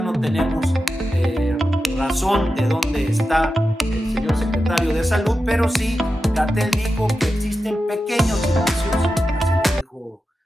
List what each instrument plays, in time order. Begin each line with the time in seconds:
Already playing: soft synth lead A3
0.15 mid tom
0.27 floor tom
0.38 sub bass F1, synth pluck F3 A3 C4 E4, soft synth lead C4
0.51 muted clean electric guitar stroke
0.63 sub bass F2, clean electric guitar D4
0.76 clean electric guitar C4
0.88 sub bass F1, soft synth lead E4, finger snap
1.00 sub bass F1, clean electric guitar A3
1.12 sub bass F2, muted clean electric guitar stroke
1.24 clean electric guitar C4
1.36 sub bass C2, soft synth lead D4, muted clean electric guitar stroke
1.61 sub bass F2, clean electric guitar E4
1.73 clean electric guitar E4
1.85 sub bass F1, soft synth lead C4, finger snap
2.09 sub bass G1, clean electric guitar F4
2.33 sub bass A1, synth pluck G3 A3 C4 E4, soft synth lead C4
2.47 muted clean electric guitar stroke
2.58 sub bass A2, soft synth lead C4, clean electric guitar D4
2.71 clean electric guitar C4
2.83 sub bass A1, soft synth lead D4, finger snap
2.95 sub bass A1, clean electric guitar A3
3.07 sub bass A2, muted clean electric guitar stroke
3.20 clean electric guitar C4, soft synth lead E4
3.32 sub bass E1, soft synth lead E4, muted clean electric guitar stroke
3.44 clean electric guitar D4
3.56 sub bass A2, clean electric guitar E4
3.80 sub bass A1, soft synth lead A3, clean electric guitar D4, finger snap
3.93 muted clean electric guitar stroke
4.05 sub bass D1
4.17 clean electric guitar C4
4.29 sub bass E1, synth pluck G3 B3 D4 E4, soft synth lead A3, kick
4.42 muted clean electric guitar stroke
4.53 sub bass E2, clean electric guitar D4
4.66 clean electric guitar B3
4.78 sub bass E1, soft synth lead B3, finger snap, kick
4.90 sub bass E1, clean electric guitar A3
5.02 sub bass E2, soft synth lead B3, muted clean electric guitar stroke
5.15 clean electric guitar B3
5.26 sub bass B1, soft synth lead B3, muted clean electric guitar stroke, kick
5.51 sub bass E2, clean electric guitar D4
5.63 clean electric guitar D4
5.75 sub bass E1, finger snap, kick
6.00 sub bass G1, synth pluck G3 B3 D4 E4, clean electric guitar E4
6.24 sub bass A1, synth pluck G3 A3 C4 E4, soft synth lead A3, kick, closed hi-hat
6.36 muted clean electric guitar stroke, closed hi-hat
6.48 sub bass A2, clean electric guitar D4
6.61 clean electric guitar C4, closed hi-hat
6.73 sub bass A1, finger snap, kick, closed hi-hat
6.85 sub bass A1, clean electric guitar A3, closed hi-hat
6.97 sub bass A2, muted clean electric guitar stroke
7.09 clean electric guitar C4, closed hi-hat
7.22 soft synth lead G#3, kick, snare
7.71 soft synth lead G#4
8.19 sub bass F1, synth pluck F3 A3 C4 E4, flute section E4 E5 A5, clean electric guitar F4, soft synth lead C5, kick, closed hi-hat, crash, impact
8.31 muted clean electric guitar stroke
8.44 sub bass F2, clean electric guitar D4, closed hi-hat
8.56 synth pluck F3 A3 C4 E4
8.61 soft synth lead F5
8.68 sub bass F1, clean electric guitar E4, soft synth lead E5, kick, snare, clap, closed hi-hat
8.80 muted clean electric guitar stroke
8.92 sub bass F2, synth pluck F3 A3 C4 E4, closed hi-hat
9.05 clean electric guitar F4
9.17 sub bass F1, soft synth lead E5, muted clean electric guitar stroke, kick, closed hi-hat
9.29 clean electric guitar D4
9.41 sub bass F2, clean electric guitar E4, soft synth lead E5, closed hi-hat
9.65 sub bass F1, soft synth lead D5, kick, snare, clap, closed hi-hat
9.78 clean electric guitar C4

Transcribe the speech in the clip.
no tenemos eh, razón de dónde está el señor secretario de salud, pero sí, Gatel dijo que existen pequeños indicios, así lo dijo